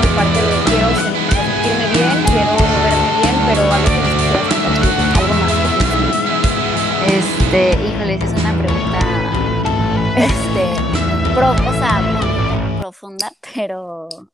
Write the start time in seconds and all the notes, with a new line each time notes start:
Already playing: D5
0.02 E2 E3 G#3 B3, kick, closed hi-hat
0.06 E4
0.18 E2, closed hi-hat
0.34 E3 G#3 B3 E4, closed hi-hat
0.51 B3 E4, closed hi-hat
0.55 G#3
0.66 B1 E3 G#3 B3 E5, snare, closed hi-hat
0.71 E4
0.83 G#3 B3 E4
0.98 E3 G#3 B3 F#5, muted distorted electric guitar stroke, closed hi-hat
1.02 E4
1.16 G#3 B3 E4
1.29 G#5, kick, closed hi-hat
1.48 G#3 B3 E4
1.63 E3 G#3 B3 E4, closed hi-hat
1.80 G#3 B3 E4
1.94 E3 G#3 B3 F#5, snare, closed hi-hat
1.99 E4
2.10 B3 E4, closed hi-hat
2.15 G#3
2.25 D2 D3 A3 G#4, kick, closed hi-hat
2.30 D4 F#4
2.44 A3 D4 F#4
2.56 D2 D3 A4, kick, crash
2.60 A3 D4 F#4
2.76 D2
2.90 D3 A3 D4, closed hi-hat
2.95 F#4
3.07 A3 D4 F#4
3.23 D2 D3 A3 D4 F#4, snare, closed hi-hat
3.39 A3 D4 F#4
3.54 D3 A3 C#5, muted distorted electric guitar stroke, closed hi-hat
3.58 D4 F#4
3.71 A3 D4 F#4, closed hi-hat
3.86 D5, kick, closed hi-hat
4.02 A3 D4 F#4, snare
4.18 D3 A3 D4 F#4, closed hi-hat
4.34 F#2 A3 D4 F#4
4.48 D3 A3 D4 E5, snare, closed hi-hat
4.54 F#4
4.67 D2 A3 D4 F#4
4.81 D3 A3 D4 F#4 F#5, kick, closed hi-hat
4.98 D2 D4 F#4, closed hi-hat
5.02 A3
5.14 E2 E3 G#3 B3 E5, kick, closed hi-hat
5.19 E4
5.30 E2, closed hi-hat
5.47 E3 G#3 B3 E4, closed hi-hat
5.64 G#3 B3 E4, closed hi-hat
5.79 B1 E3 G#3 B3 E4, kick, snare, closed hi-hat
5.93 G#3 B3 E4
6.10 E3 G#3 B3, muted distorted electric guitar stroke, closed hi-hat
6.15 E4
6.27 G#3 B3 E4
6.44 kick, closed hi-hat
6.59 G#3 B3 E4
6.74 E3 G#3 B3 E4, closed hi-hat
6.91 G#3 B3 E4
7.07 E3 G#3 B3 E4, snare, closed hi-hat
7.23 G#3 B3 E4, closed hi-hat
7.38 B1 E3 G#3 B3 E4, kick, closed hi-hat
7.55 G#3 B3 E4
7.71 A1 A2 E3 A3, kick, floor tom
8.03 A2 E3
8.21 floor tom
8.36 E2 A2 E3, snare
8.67 A2 E3 A3 C#5, floor tom
8.85 A1
9.00 A2 E3 C#4 B4, kick
9.32 A1 A2 E3 A3, floor tom
9.63 A2 E3 A3 E4 A4, floor tom, mid tom
9.79 A1
9.96 A2 E3 C#4 B4
10.29 A1 A2 E3 A3 C#5, kick, floor tom
10.62 A2 E3
10.78 floor tom
10.92 E2 A2 E3 E5, snare
11.24 A2 E3 A3, floor tom
11.41 A1
11.56 A2 E3 C#4, kick
11.61 E5
11.89 A1 A2 E3 A3, floor tom
12.21 A2 E3 A3 E4 D5, floor tom, mid tom
12.38 A1
12.53 A2 E3 C#4